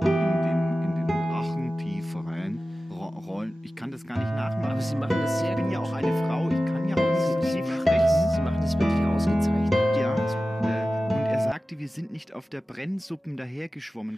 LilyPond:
\new Staff \with { instrumentName = "Nylon-string guitar" } { \time 4/4 \key a \minor \tempo 4 = 64 << { g'4 gis'2~ gis'8 r8 | r4 b'4 a'4 c''4 | e''4 d''4 c''2 | } \\ { <e b e'>1 | a,8 c'8 <c' e'>8 c'8 e8 c'8 <c' e'>8 c'8 | e,8 gis8 <gis e'>8 gis8 a,8 a8 <a e'>8 a8 | } >> }